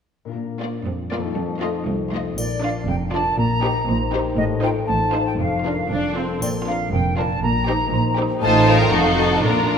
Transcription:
0.25 1.38 A#2 soft
0.25 1.36 D4 soft
0.25 1.26 F4 soft
0.32 0.76 A#2 soft
0.32 1.36 A#4 soft
0.62 0.80 A#3 soft
0.62 0.80 F4 soft
0.62 0.80 D5 soft
0.87 1.26 F2 soft
1.12 1.30 A#3 soft
1.12 1.30 F4 soft
1.12 1.30 D5 soft
1.18 2.31 F2 soft
1.23 2.33 D#4 soft
1.27 3.12 F4 soft
1.31 2.37 A4 soft
1.36 1.76 F2 medium
1.61 1.80 A3 soft
1.61 1.80 F4 soft
1.61 1.80 D#5 soft
1.86 2.27 C2 medium
2.12 2.32 A3 soft
2.12 2.31 F4 soft
2.12 2.32 D#5 soft
2.37 2.78 A#1 soft
2.37 2.78 A#2 soft
2.37 3.37 A#2 soft
2.37 2.61 D5 soft
2.37 triangle soft
2.63 3.41 D4 soft
2.63 2.82 D4 soft
2.63 2.83 F4 soft
2.63 2.83 D5 soft
2.63 2.70 F5 soft
2.88 3.28 F1 soft
2.88 3.28 F2 soft
2.88 4.40 A#4 soft
2.88 2.95 G5 medium
3.13 3.33 D4 soft
3.13 3.40 F4 soft
3.13 3.32 F4 soft
3.13 3.33 D5 soft
3.13 3.38 A5 medium
3.37 3.77 A#1 medium
3.37 4.40 A#2 soft
3.37 3.77 A#2 medium
3.37 4.11 A#5 medium
3.63 4.61 D#4 soft
3.63 3.82 D#4 soft
3.63 3.82 G4 soft
3.63 3.83 C5 soft
3.87 4.27 A#1 medium
3.87 4.27 A#2 medium
3.87 4.87 C5 soft
4.12 4.32 D#4 soft
4.12 4.40 G4 soft
4.12 4.32 G4 soft
4.12 4.33 C5 medium
4.37 4.77 A1 medium
4.37 4.78 A2 medium
4.37 5.41 A2 medium
4.37 4.44 D#5 medium
4.62 5.41 D#4 soft
4.62 4.82 D#4 soft
4.62 4.83 F4 soft
4.62 4.82 C5 soft
4.62 4.69 G5 medium
4.88 5.29 A1 medium
4.88 5.29 A2 medium
4.88 5.42 C5 soft
4.88 5.26 A5 medium
5.14 5.33 D#4 soft
5.14 5.64 F4 soft
5.14 5.33 F4 soft
5.14 5.33 C5 soft
5.26 5.32 G5 soft
5.38 5.80 F1 soft
5.38 5.80 F2 soft
5.38 5.90 F2 soft
5.38 6.15 F5 soft
5.65 5.85 D4 soft
5.65 6.16 F4 soft
5.65 5.85 F4 soft
5.65 5.93 A#4 soft
5.65 5.84 A#4 soft
5.90 6.31 F1 soft
5.90 6.31 F2 soft
5.90 6.44 F2 soft
5.90 6.15 D4 soft
6.16 6.42 C4 soft
6.16 7.17 F4 soft
6.16 6.36 F4 soft
6.16 6.45 A4 soft
6.16 6.36 A4 soft
6.41 6.82 A#1 soft
6.41 6.83 A#2 soft
6.41 7.41 A#2 soft
6.41 6.48 D5 soft
6.41 triangle soft
6.67 7.45 D4 soft
6.67 6.87 D4 soft
6.67 6.86 F4 soft
6.67 6.87 A#4 soft
6.67 6.93 F5 medium
6.92 7.33 F1 soft
6.92 7.33 F2 soft
6.92 8.44 A#4 soft
6.92 7.17 G5 medium
7.17 7.38 D4 soft
7.17 7.37 F4 soft
7.17 7.45 F4 soft
7.17 7.38 A#4 soft
7.17 7.42 A5 medium
7.43 7.82 A#1 medium
7.43 8.44 A#2 soft
7.43 7.83 A#2 medium
7.43 8.16 A#5 medium
7.67 9.46 D#4 soft
7.67 7.87 D#4 soft
7.67 7.86 G4 soft
7.67 7.87 C5 soft
7.92 8.32 A#1 medium
7.92 8.32 A#2 medium
7.92 8.66 C5 soft
8.17 8.36 D#4 soft
8.17 8.44 G4 soft
8.17 8.36 G4 medium
8.17 8.36 C5 medium
8.41 8.89 A1 medium
8.41 8.94 A2 medium
8.41 8.89 A2 medium
8.41 8.89 D#4 medium
8.41 8.89 F4 medium
8.41 8.66 C5 soft
8.41 8.77 A5 medium
8.66 9.78 F4 soft
8.66 8.93 A#4 medium
8.66 9.46 C5 soft
8.80 8.86 G5 medium
8.92 9.44 F1 medium
8.92 9.46 F2 soft
8.92 9.44 F2 medium
8.92 9.44 D#4 soft
8.92 9.44 F#4 soft
8.92 9.45 A4 medium
8.92 9.31 F5 medium
9.18 9.46 F#4 soft
9.18 9.46 A4 soft
9.32 9.38 A5 soft
9.43 9.78 A#1 soft
9.43 9.78 A#2 soft
9.43 9.78 D4 soft
9.43 9.78 F4 soft
9.43 9.78 A#4 soft
9.43 9.78 A#5 soft
9.70 9.78 D4 soft

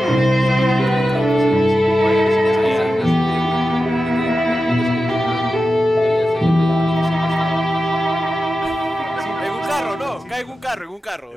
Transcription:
0.00 0.11 B2 soft
0.00 3.00 G3 medium
0.00 0.10 E4 soft
0.00 2.99 E4 medium
0.00 0.11 G4 medium
0.00 0.11 A4 medium
0.00 0.82 C5 medium
0.00 0.10 E5 medium
0.00 2.99 E5 medium
0.08 1.47 C2 medium
0.08 1.15 C4 medium
0.43 1.00 E4 soft
0.79 1.37 G4 soft
0.79 1.17 B4 medium
1.15 1.54 D4 medium
1.15 3.03 A4 medium
1.15 1.73 E5 soft
1.51 2.10 G2 soft
1.51 2.66 E4 medium
1.88 2.48 E4 soft
2.26 2.87 G4 soft
2.63 3.03 C4 medium
2.63 3.03 E5 soft
3.03 4.64 E2 soft
3.03 5.49 B3 medium
3.03 6.37 E4 medium
3.03 6.37 G4 medium
3.03 3.76 G4 soft
3.03 6.37 E5 medium
3.44 4.10 E4 soft
3.85 5.10 E4 soft
3.85 4.52 G4 soft
4.26 4.93 E5 soft
4.68 5.36 B2 soft
5.09 5.79 E4 soft
5.09 5.54 G4 soft
5.53 6.23 G4 soft
5.53 6.40 A4 soft
5.97 6.41 E5 soft
6.40 9.83 E2 soft
6.40 9.82 E4 medium
6.40 9.83 E4 medium
6.40 9.83 G4 medium
6.40 9.82 E5 medium
6.48 9.90 E3 soft
6.55 9.97 E4 soft
6.62 10.04 G4 soft
6.69 10.11 E5 soft
6.76 10.18 G5 soft

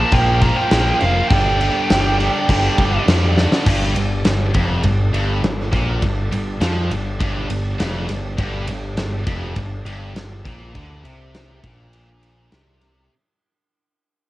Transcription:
0.00 0.10 A#2 loud
0.00 0.11 F3 loud
0.00 0.11 A#3 loud
0.00 0.12 A#3 loud
0.00 1.28 A#3 medium
0.00 0.12 D4 medium
0.00 1.28 F4 medium
0.00 1.28 C5 medium
0.00 0.14 A5 loud
0.12 0.50 A#1 loud
0.12 0.40 A#2 loud
0.12 0.40 F3 loud
0.12 0.41 A#3 loud
0.12 0.41 D4 loud
0.12 0.43 G5 loud
0.12 kick medium
0.12 crash medium
0.41 0.70 A#2 medium
0.41 0.70 F3 medium
0.41 0.71 A#3 loud
0.41 0.72 D4 medium
0.41 0.55 A#5 loud
0.41 kick medium
0.41 crash medium
0.56 1.00 G5 medium
0.71 0.91 A#1 loud
0.71 1.00 A#2 loud
0.71 1.00 F3 medium
0.71 1.01 A#3 loud
0.71 1.02 D4 loud
0.71 snare loud
0.71 crash medium
1.00 1.20 F1 loud
1.00 1.29 A#2 medium
1.00 1.29 F3 loud
1.00 1.29 A#3 loud
1.00 1.31 D4 loud
1.00 1.29 F5 medium
1.00 crash medium
1.29 1.68 G1 loud
1.29 1.59 G2 medium
1.29 1.60 D3 loud
1.29 1.60 G3 loud
1.29 3.64 G3 medium
1.29 1.60 B3 loud
1.29 1.61 D4 loud
1.29 3.64 D4 medium
1.29 3.64 A4 medium
1.29 3.03 G5 medium
1.29 kick loud
1.29 crash medium
1.60 1.88 G2 medium
1.60 1.88 D3 medium
1.60 1.88 G3 loud
1.60 1.89 B3 loud
1.60 1.89 D4 medium
1.60 crash medium
1.89 2.28 G1 medium
1.89 2.18 G2 loud
1.89 2.18 D3 medium
1.89 2.18 G3 loud
1.89 2.19 B3 loud
1.89 2.18 D4 loud
1.89 snare loud
1.89 crash medium
2.19 2.47 G2 medium
2.19 2.47 D3 medium
2.19 2.47 G3 medium
2.19 2.48 B3 loud
2.19 2.48 D4 loud
2.19 crash medium
2.48 2.67 G1 loud
2.48 2.76 G2 loud
2.48 2.76 D3 loud
2.48 2.77 G3 loud
2.48 2.78 B3 loud
2.48 2.78 D4 loud
2.48 kick medium
2.48 crash medium
2.78 2.97 G1 medium
2.78 3.05 G2 medium
2.78 3.06 D3 medium
2.78 3.06 G3 medium
2.78 3.06 B3 loud
2.78 3.07 D4 medium
2.78 kick medium
2.78 crash medium
3.06 3.45 F2 medium
3.06 3.35 G2 medium
3.06 3.36 D3 loud
3.06 3.35 G3 loud
3.06 3.36 B3 medium
3.06 3.36 D4 loud
3.06 snare loud
3.06 crash medium
3.36 3.64 G2 loud
3.36 3.65 D3 medium
3.36 3.65 G3 loud
3.36 3.65 B3 loud
3.36 3.65 D4 loud
3.36 snare medium
3.52 snare medium
3.65 3.94 G1 loud
3.65 3.94 G2 loud
3.65 13.07 G3 medium
3.65 13.07 D4 medium
3.65 13.07 A4 medium
3.65 kick loud
3.65 crash loud
3.95 4.23 G1 medium
3.95 4.19 G2 medium
3.95 ride medium
4.25 4.53 G1 medium
4.25 4.49 G2 medium
4.25 snare loud
4.25 ride loud
4.54 4.82 F1 loud
4.54 4.83 F2 loud
4.54 kick loud
4.54 ride medium
4.83 5.12 G1 medium
4.83 5.08 G2 medium
4.83 kick medium
4.83 ride medium
5.13 5.41 G1 medium
5.13 5.41 G2 loud
5.13 ride medium
5.42 5.70 G1 medium
5.42 5.66 G2 medium
5.42 snare loud
5.42 ride loud
5.72 6.00 A#1 loud
5.72 6.01 A#2 loud
5.72 kick loud
5.72 snare soft
5.72 ride medium
6.02 6.30 G1 medium
6.02 6.26 G2 medium
6.02 kick medium
6.02 ride loud
6.32 6.59 G1 medium
6.32 6.55 G2 medium
6.32 ride medium
6.61 6.89 F2 loud
6.61 6.90 F3 loud
6.61 snare loud
6.61 ride loud
6.91 7.18 G1 medium
6.91 7.14 G2 medium
6.91 ride medium
7.21 7.48 G1 loud
7.21 7.49 G2 loud
7.21 kick loud
7.21 ride loud
7.49 7.77 G1 medium
7.49 7.74 G2 medium
7.49 ride medium
7.79 8.07 F1 loud
7.79 8.08 F2 loud
7.79 snare loud
7.79 ride loud
8.09 8.37 G1 medium
8.09 8.33 G2 medium
8.09 snare soft
8.09 ride medium
8.38 8.66 G1 loud
8.38 8.67 G2 loud
8.38 kick loud
8.38 ride loud
8.68 8.95 G1 medium
8.68 8.92 G2 medium
8.68 ride medium
8.97 9.25 G1 medium
8.97 9.22 G2 medium
8.97 snare loud
8.97 ride loud
9.27 9.54 F1 medium
9.27 9.56 F2 loud
9.27 kick loud
9.27 ride medium
9.56 9.84 G1 medium
9.56 9.81 G2 medium
9.56 kick medium
9.56 ride loud
9.85 10.13 G1 medium
9.85 10.15 G2 loud
9.85 ride medium
10.15 10.43 G1 medium
10.15 10.40 G2 medium
10.15 snare loud
10.15 ride loud
10.45 10.73 A#1 loud
10.45 10.74 A#2 loud
10.45 kick loud
10.45 snare soft
10.45 ride medium
10.75 11.03 D2 loud
10.75 11.04 D3 loud
10.75 kick loud
10.75 ride loud
11.03 11.59 C2 loud
11.03 11.63 C3 loud
11.03 ride medium
11.34 snare loud
11.34 ride loud
11.64 12.48 A#1 medium
11.64 12.52 A#2 loud
11.64 kick loud
11.64 ride medium
11.93 ride loud
12.23 ride medium
12.52 13.07 C2 medium
12.52 13.11 C3 loud
12.52 snare loud
12.52 ride loud
12.82 snare soft
12.82 ride medium

